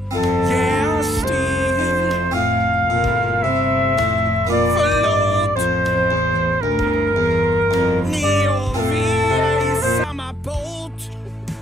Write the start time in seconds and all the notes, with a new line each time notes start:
0.11 F2 C4 F4 A4
0.15 F2
0.69 D2
1.23 C2 C5
1.78 F2
2.31 A2 C4 F4 F5
2.89 A#2
3.42 C3 E5
3.97 A2
4.47 A#2 A#3 F4 D5
4.51 D5
5.03 G2
5.56 F2 C5
6.10 E2
6.62 D2 A#4
7.16 E2
7.70 F2
8.22 G2 D5
8.74 A2 C4 F4 A4 A#4
8.80 A4
9.30 C3
9.82 A#2 C5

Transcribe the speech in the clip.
jeres stil. Forlåt. Ni og vi er i samme båd.